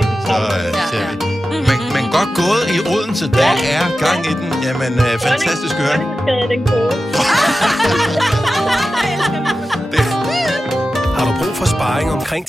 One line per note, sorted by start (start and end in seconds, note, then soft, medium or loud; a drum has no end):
0.01 0.47 G2 medium
0.01 0.24 G4 medium
0.01 darbuka dum medium
0.25 0.49 G3 soft
0.25 0.49 A#3 soft
0.25 0.49 D4 medium
0.25 0.50 A#4 medium
0.25 darbuka tek medium
0.38 darbuka tek soft
0.49 0.88 G3 medium
0.49 0.88 A#3 soft
0.49 0.88 D4 medium
0.49 0.72 C5 medium
0.49 darbuka tek medium
0.61 darbuka tek soft
0.73 1.19 D3 medium
0.73 1.17 D5 loud
0.73 darbuka tek medium
0.96 1.34 G3 medium
0.96 1.34 A#3 medium
0.96 1.35 D4 medium
0.96 darbuka tek medium
1.20 1.66 G2 medium
1.20 1.64 A#4 loud
1.20 darbuka tek medium
1.44 1.63 G3 medium
1.44 1.63 A#3 soft
1.44 1.63 D4 medium
1.44 darbuka tek medium
1.67 2.13 G#2 medium
1.67 1.90 G#4 medium
1.67 darbuka dum medium
1.90 2.13 G#3 medium
1.90 2.13 C4 soft
1.90 2.14 D#4 medium
1.90 2.13 G4 medium
1.90 darbuka tek medium
2.03 darbuka tek soft
2.14 2.52 G#3 medium
2.14 2.52 C4 soft
2.14 2.53 D#4 medium
2.14 2.36 G#4 medium
2.14 darbuka tek medium
2.26 darbuka tek soft
2.38 2.84 D#3 medium
2.38 2.44 C5 medium
2.38 darbuka tek medium
2.45 2.52 C5 medium
2.53 2.60 C5 medium
2.61 3.00 G#3 medium
2.61 3.01 C4 medium
2.61 3.01 D#4 medium
2.61 2.68 C5 medium
2.61 darbuka tek medium
2.69 2.76 C5 medium
2.78 2.84 C5 medium
2.85 3.33 G#2 medium
2.85 2.91 C5 medium
2.85 darbuka tek medium
2.92 2.99 C5 medium
3.09 3.29 G#3 medium
3.09 3.30 C4 soft
3.09 3.30 D#4 medium
3.09 darbuka tek medium
3.33 3.80 C3 medium
3.33 3.56 G4 medium
3.33 darbuka dum medium
3.57 3.79 G3 medium
3.57 3.79 C4 soft
3.57 3.80 D#4 medium
3.57 3.79 A#4 loud
3.57 darbuka tek medium
3.69 darbuka tek soft
3.80 4.18 G3 medium
3.80 4.18 C4 soft
3.80 4.19 D#4 medium
3.80 3.96 C5 loud
3.80 darbuka tek medium
3.92 darbuka tek soft
3.98 4.05 D#5 medium
4.03 4.51 G2 medium
4.03 4.49 D5 loud
4.03 darbuka tek medium
4.27 4.66 G3 medium
4.27 4.67 C4 medium
4.27 4.67 D#4 medium
4.27 darbuka tek medium
4.51 4.98 C3 medium
4.51 5.01 A#4 medium
4.51 darbuka tek medium
4.75 4.95 G3 medium
4.75 4.95 C4 medium
4.75 4.95 D#4 soft
4.75 darbuka tek medium
4.99 5.45 G#2 medium
4.99 5.23 G#4 medium
4.99 darbuka dum loud
5.11 darbuka tek soft
5.23 5.45 G#3 medium
5.23 5.46 C4 soft
5.23 5.46 D#4 medium
5.23 5.45 G4 medium
5.23 darbuka tek medium
5.46 5.85 G#3 soft
5.46 5.85 C4 soft
5.46 5.85 D#4 medium
5.46 5.69 G#4 medium
5.46 darbuka tek medium
5.70 6.16 D#3 medium
5.70 6.38 G#4 medium
5.70 6.38 C5 medium
5.70 darbuka tek medium
5.94 6.32 G#3 medium
5.94 6.33 C4 medium
5.94 6.33 D#4 medium
5.94 darbuka tek medium
6.06 darbuka tek soft
6.18 6.64 G#2 medium
6.18 darbuka tek medium
6.31 darbuka tek soft
6.42 6.80 G#3 medium
6.42 6.80 C4 soft
6.42 6.81 D#4 soft
6.42 darbuka tek medium
6.54 darbuka tek soft
6.66 7.12 G#2 medium
6.66 6.89 D#4 medium
6.66 6.89 G#4 medium
6.66 darbuka dum medium
6.88 7.12 G#3 soft
6.88 7.13 C4 soft
6.88 7.13 D#4 medium
6.88 7.12 G4 medium
6.88 7.13 A#4 medium
6.88 darbuka tek medium
7.02 darbuka tek soft
7.13 7.51 G#3 medium
7.13 7.52 C4 soft
7.13 7.52 D#4 medium
7.13 7.36 G#4 medium
7.13 7.35 C5 loud
7.13 darbuka tek medium
7.26 darbuka tek soft
7.36 7.83 D#3 medium
7.36 7.82 G#4 medium
7.36 7.82 D5 loud
7.36 darbuka tek medium
7.60 7.98 G#3 medium
7.60 7.99 C4 medium
7.60 7.99 D#4 medium
7.60 darbuka tek medium
7.84 8.31 G#2 medium
7.84 8.30 D#4 medium
7.84 8.31 A#4 medium
7.84 darbuka tek medium
8.08 8.27 G#3 medium
8.08 8.28 C4 soft
8.08 8.28 D#4 medium
8.08 darbuka tek medium
8.32 8.78 G2 medium
8.32 8.54 D4 medium
8.32 8.54 G#4 loud
8.32 darbuka dum medium
8.55 8.78 G3 soft
8.55 8.79 A#3 soft
8.55 8.80 D4 soft
8.55 8.79 D#4 medium
8.55 8.78 G4 medium
8.55 darbuka tek medium
8.67 darbuka tek soft
8.78 9.18 G3 medium
8.78 9.18 A#3 soft
8.78 9.18 D4 medium
8.78 9.02 F4 medium
8.78 9.03 G#4 medium
8.78 darbuka tek medium
8.92 darbuka tek soft
9.03 9.50 D3 medium
9.03 9.71 G4 medium
9.03 9.71 A#4 medium
9.03 darbuka tek medium
9.27 9.65 G3 medium
9.27 9.65 A#3 soft
9.27 9.66 D4 medium
9.27 darbuka tek medium
9.51 9.97 G2 medium
9.51 darbuka tek medium
9.74 9.93 G3 medium
9.74 9.94 A#3 medium
9.74 9.94 D4 medium
9.74 darbuka tek medium
9.98 10.44 C3 medium
9.98 10.04 D4 medium
9.98 10.04 G4 medium
9.98 darbuka dum loud
10.04 10.10 F4 medium
10.04 10.11 G#4 medium
10.11 10.22 D#4 medium
10.11 10.22 G4 medium
10.21 10.45 C4 medium
10.21 10.46 D4 soft
10.21 10.46 E4 medium
10.21 10.45 G4 medium
10.21 10.45 A#4 medium
10.21 darbuka tek medium
10.34 darbuka tek soft
10.45 10.85 C4 medium
10.45 10.85 D4 soft
10.45 10.85 E4 medium
10.45 10.68 G#4 medium
10.45 10.69 C5 loud
10.45 darbuka tek medium
10.57 darbuka tek soft
10.69 11.16 G2 medium
10.69 10.92 G4 medium
10.69 10.95 C5 loud
10.69 darbuka tek medium
10.93 11.32 C4 medium
10.93 11.32 D4 soft
10.93 11.32 E4 medium
10.93 11.16 A#4 medium
10.93 11.17 D5 loud
10.93 darbuka tek medium
11.17 11.64 C3 medium
11.17 11.41 G4 medium
11.17 11.40 A#4 loud
11.17 darbuka tek medium
11.41 11.60 C4 medium
11.41 11.61 D4 soft
11.41 11.61 E4 medium
11.41 11.64 F4 medium
11.41 11.64 G#4 medium
11.41 darbuka tek medium
11.64 12.11 G#2 medium
11.64 12.24 D#4 medium
11.64 12.24 G4 medium
11.64 darbuka dum loud
11.88 12.09 G#3 medium
11.88 12.10 C4 soft
11.88 12.10 D#4 medium
11.88 darbuka tek medium
12.11 12.24 G#3 medium
12.11 12.24 C4 soft
12.11 12.24 D#4 soft